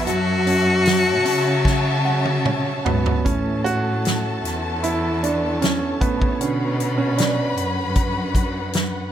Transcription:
Already playing: string section F#4 E5
0.06 cello section F#2, grand piano F#3, cello F#4, violin section F#4 E5 A5, string section C#5 A5, hi-hat pedal, open hi-hat
0.46 grand piano C#4, hi-hat pedal, open hi-hat
0.85 grand piano F#3, snare, hi-hat pedal, open hi-hat
1.25 cello section C#3, grand piano C#4, snare, hi-hat pedal, open hi-hat
1.65 kick, snare
2.05 grand piano F#3 F#5
2.25 high tom
2.46 grand piano C#4 C#5, mid tom
2.85 cello section G#2, grand piano F#3 B3, floor tom
3.06 floor tom
3.25 cello section A2, grand piano E3 A3 C#4, string section E4 A4 C#5 A5, violin section A4 A5, kick, closed hi-hat
3.64 grand piano F#4, closed hi-hat
4.05 snare, closed hi-hat
4.44 cello section E2, snare, closed hi-hat
4.83 grand piano E4, closed hi-hat
5.23 grand piano D4, closed hi-hat
5.62 grand piano C#4, snare, closed hi-hat
6.01 cello section A2, grand piano B3, kick, closed hi-hat
6.22 kick
6.40 cello section B2, grand piano D3 B3 C#4, string section D3 B4 F#5, violin section B4 B5, closed hi-hat
6.80 closed hi-hat
6.98 grand piano C#4
7.18 grand piano D4, snare, closed hi-hat
7.57 cello section F#2, closed hi-hat
7.95 kick, closed hi-hat
8.35 kick, closed hi-hat
8.73 snare, closed hi-hat

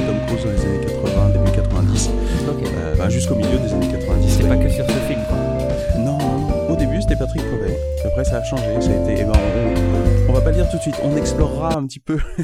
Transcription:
Already playing: upright bass C2, vibraphone D#5
0.28 vibraphone C5, cross-stick, closed hi-hat
0.46 open hi-hat
0.57 upright bass C2, grand piano A#3 D4 E4 G4, vibraphone A#4, kick, open hi-hat
0.88 vibraphone C5, closed hi-hat
1.05 vibraphone D5, snare, open hi-hat
1.16 upright bass G1, kick, open hi-hat
1.34 grand piano A#3 D4 E4 G4
1.46 cross-stick, closed hi-hat
1.76 upright bass G1, kick, open hi-hat
1.95 snare
2.05 grand piano A#3 D4 F4 A4, closed hi-hat
2.34 upright bass C2, grand piano A#3 D4 E4 G4, kick, open hi-hat
2.65 vibraphone A#4, cross-stick, closed hi-hat
2.82 muted upright bass stroke
2.94 upright bass F2, vibraphone C5, kick, open hi-hat
3.23 vibraphone D5, closed hi-hat
3.42 grand piano A3 C4 D#4 G4, snare, open hi-hat
3.53 upright bass C2, kick, open hi-hat
3.57 vibraphone D#5
3.71 grand piano A3 C4 D#4 F4
3.82 cross-stick, closed hi-hat
3.94 vibraphone B4
4.00 vibraphone C5, open hi-hat
4.11 upright bass F#1, grand piano A3 C4 D#4 G#4, kick, open hi-hat
4.30 snare
4.41 grand piano A3 C4 D#4 G#4, vibraphone D5, closed hi-hat
4.63 vibraphone C5
4.70 upright bass C2, vibraphone D5, kick, open hi-hat
4.89 vibraphone D#5, snare, ride
5.18 open hi-hat
5.29 upright bass C2, grand piano A#3 D4 E4 G4, vibraphone E5, kick, open hi-hat
5.55 vibraphone C5
5.59 vibraphone D5, closed hi-hat
5.78 muted upright bass stroke, open hi-hat
5.89 upright bass E2, vibraphone E5, kick, open hi-hat
6.10 vibraphone F5
6.19 grand piano A#3 D4 E4 G4, vibraphone G5, cross-stick, closed hi-hat
6.28 upright bass G2
6.38 upright bass F2, open hi-hat
6.48 upright bass E2, grand piano A#3 D4 E4 G4, vibraphone D5, kick, open hi-hat
6.69 vibraphone E5
6.77 upright bass G#1, closed hi-hat
7.08 upright bass A1, kick, open hi-hat
7.38 grand piano A3 C#4 E4 A4, vibraphone A4, cross-stick, closed hi-hat
7.55 muted upright bass stroke
7.67 upright bass D2, vibraphone C5, kick, open hi-hat
7.97 vibraphone D5, closed hi-hat
8.27 upright bass A1, vibraphone E5, kick, open hi-hat
8.57 cross-stick, closed hi-hat
8.61 vibraphone D5
8.74 grand piano A3 C4 E4 F4
8.79 vibraphone C5
8.86 upright bass F1, kick, open hi-hat
8.91 vibraphone D5
9.16 vibraphone E5, closed hi-hat
9.34 muted upright bass stroke, kick, ride
9.38 vibraphone D5
9.45 upright bass A1
9.63 grand piano A3 C4 E4 F4, vibraphone C5
9.74 upright bass F#1, cross-stick, closed hi-hat
9.92 grand piano A3 B3 D4 F4, open hi-hat
10.04 upright bass G1, vibraphone B4, kick, open hi-hat
10.25 vibraphone C5
10.35 vibraphone D5, closed hi-hat
10.53 open hi-hat
10.63 upright bass D2, vibraphone E5, kick, open hi-hat
10.93 vibraphone D5, cross-stick, closed hi-hat
11.11 grand piano G3 A#3 D4 E4, vibraphone B4, muted upright bass stroke, open hi-hat
11.22 upright bass C2, vibraphone C5, kick, open hi-hat
11.41 kick
11.70 snare

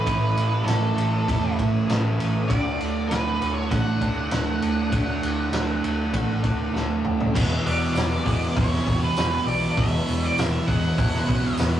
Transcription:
Already playing: clean electric guitar A3 C#4
0.00 overdriven electric guitar A2, lead electric guitar B4
0.05 overdriven electric guitar E3 A3 C#4 E4, clean electric guitar E3, kick, ride
0.37 fingered electric bass A1, ride
0.64 fingered electric bass A1, distorted electric guitar A2, overdriven electric guitar E3 A3 C#4, clean electric guitar C#4, lead electric guitar A4, ride
0.69 overdriven electric guitar E4, snare
0.96 fingered electric bass A1, clean electric guitar E3, overdriven electric guitar A3 C#4 E4, ride
1.27 fingered electric bass E1, overdriven electric guitar A2 E3 A3 C#4 E4, clean electric guitar A3, kick, ride
1.58 fingered electric bass A1, distorted electric guitar E3 A3, clean electric guitar C#4, kick, ride
1.88 fingered electric bass A1, distorted electric guitar A2, overdriven electric guitar E3 A3 C#4 E4, clean electric guitar G#4, snare, ride
2.19 fingered electric bass A1, clean electric guitar C#4, ride
2.48 fingered electric bass D2, overdriven electric guitar D3 A3 D4 F#4, clean electric guitar F#3, lead electric guitar D5, kick, ride
2.80 fingered electric bass D2, ride
3.09 fingered electric bass D2, overdriven electric guitar D3 A3 D4 F#4, clean electric guitar D4, lead electric guitar B4, snare, ride
3.40 fingered electric bass D2, clean electric guitar F#3, overdriven electric guitar A3 D4 F#4, ride
3.53 lead electric guitar C#5
3.69 fingered electric bass A1, overdriven electric guitar D3 A3 D4 F#4, clean electric guitar B3, lead electric guitar F#5, kick, ride
4.01 fingered electric bass D2, distorted electric guitar A3 D4, clean electric guitar D4, kick, ride
4.30 fingered electric bass D2, overdriven electric guitar D3 A3 D4 F#4, clean electric guitar A4, snare, ride
4.62 fingered electric bass D2, clean electric guitar D4, ride
4.91 fingered electric bass D2, overdriven electric guitar D3 A3 D4 F#4, clean electric guitar F#3, kick, ride
5.22 fingered electric bass D2, ride
5.51 fingered electric bass D2, overdriven electric guitar D3 A3 D4 F#4, clean electric guitar D4, snare, ride
5.82 fingered electric bass D2, clean electric guitar F#3, overdriven electric guitar A3 D4 F#4, ride
6.12 fingered electric bass A1, overdriven electric guitar D3 A3 D4 F#4, clean electric guitar B3, kick, ride
6.43 fingered electric bass D2, distorted electric guitar A3 D4, clean electric guitar D4, kick, ride
6.72 fingered electric bass D2, overdriven electric guitar D3 A3 D4 F#4, clean electric guitar A4, snare
7.05 fingered electric bass D2, clean electric guitar D4, mid tom
7.20 floor tom
7.34 fingered electric bass E1, overdriven electric guitar E2 B2 E3 G#3 B3 G#4, clean electric guitar F#3, kick, crash
7.66 fingered electric bass E1, clean electric guitar F#3, lead electric guitar D5, open hi-hat
7.95 fingered electric bass E1, distorted electric guitar E2 B2 E3, clean electric guitar E4, snare, open hi-hat, tambourine
8.24 fingered electric bass E1, overdriven electric guitar E2 B2 E3 G#3 B3 G#4, clean electric guitar G#4, kick, open hi-hat
8.56 fingered electric bass E1, distorted electric guitar E2 B2 E3, clean electric guitar E4, lead electric guitar C#5, kick, open hi-hat
8.74 snare
8.86 fingered electric bass E1, distorted electric guitar B2 E3, clean electric guitar F#3, kick, open hi-hat
9.03 lead electric guitar B4
9.17 fingered electric bass E1, clean electric guitar B3, snare, open hi-hat, tambourine
9.45 fingered electric bass B1, distorted electric guitar B2 E3, clean electric guitar F#3, lead electric guitar D5, open hi-hat
9.76 fingered electric bass E1, overdriven electric guitar E2 B2 E3 G#3 B3 G#4, clean electric guitar F#3, lead electric guitar E5, kick, open hi-hat
10.07 fingered electric bass E1, clean electric guitar F#3, open hi-hat
10.24 lead electric guitar D5
10.37 fingered electric bass E1, distorted electric guitar E2 B2, clean electric guitar E4, lead electric guitar E5, snare, open hi-hat, tambourine
10.41 distorted electric guitar E3
10.67 fingered electric bass E1, overdriven electric guitar E2 B2 E3 G#3 B3 G#4, clean electric guitar G#4, lead electric guitar F#5, kick, open hi-hat
10.98 fingered electric bass E1, distorted electric guitar E2 B2 E3, clean electric guitar E4, kick, open hi-hat
11.15 snare
11.29 fingered electric bass B1, distorted electric guitar B2 E3, clean electric guitar F#3, kick, open hi-hat
11.57 fingered electric bass E2, clean electric guitar B3, snare, open hi-hat, tambourine

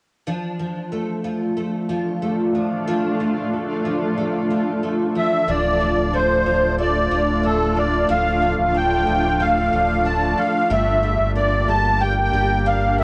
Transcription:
0.26 twelve-string acoustic guitar F3 D4, ambient pad A3 D4 F4
0.59 twelve-string acoustic guitar F3
0.92 twelve-string acoustic guitar A3
1.24 twelve-string acoustic guitar F3
1.57 twelve-string acoustic guitar A3
1.89 twelve-string acoustic guitar F3
2.22 twelve-string acoustic guitar A3
2.55 twelve-string acoustic guitar F3
2.87 twelve-string acoustic guitar F3 D4
3.20 twelve-string acoustic guitar F3
3.53 twelve-string acoustic guitar A3
3.85 twelve-string acoustic guitar F3
4.18 twelve-string acoustic guitar A3
4.50 twelve-string acoustic guitar F3
4.83 twelve-string acoustic guitar A3
5.15 twelve-string acoustic guitar F3, accordion E5
5.47 sub bass D1, twelve-string acoustic guitar F3 D4, ambient pad A3 D4 F4, accordion D5
5.81 twelve-string acoustic guitar F3
5.97 sub bass D1
6.13 twelve-string acoustic guitar A3, accordion C5
6.45 sub bass D1, twelve-string acoustic guitar F3
6.79 twelve-string acoustic guitar A3, accordion D5
7.11 sub bass D1, twelve-string acoustic guitar F3
7.43 twelve-string acoustic guitar D4, accordion A4
7.76 twelve-string acoustic guitar A3, accordion D5
8.09 sub bass D1, twelve-string acoustic guitar F3 D4, accordion F5
8.42 twelve-string acoustic guitar F3
8.58 sub bass D1
8.74 twelve-string acoustic guitar A3, accordion G5
9.07 sub bass D1, twelve-string acoustic guitar F3
9.40 twelve-string acoustic guitar A3, accordion F5
9.72 sub bass D1, twelve-string acoustic guitar F3
10.05 twelve-string acoustic guitar D4, accordion A5
10.38 twelve-string acoustic guitar A3, accordion F5
10.70 sub bass G1, twelve-string acoustic guitar G3 D4, ambient pad A#3 D4 G4, accordion E5
11.03 twelve-string acoustic guitar G3
11.19 sub bass G1
11.36 twelve-string acoustic guitar A#3, accordion D5
11.68 sub bass G1, twelve-string acoustic guitar G3, accordion A5
12.00 twelve-string acoustic guitar A#3, accordion G5
12.32 sub bass G1, twelve-string acoustic guitar G3
12.66 twelve-string acoustic guitar D4, accordion F5
12.98 twelve-string acoustic guitar A#3, accordion E5

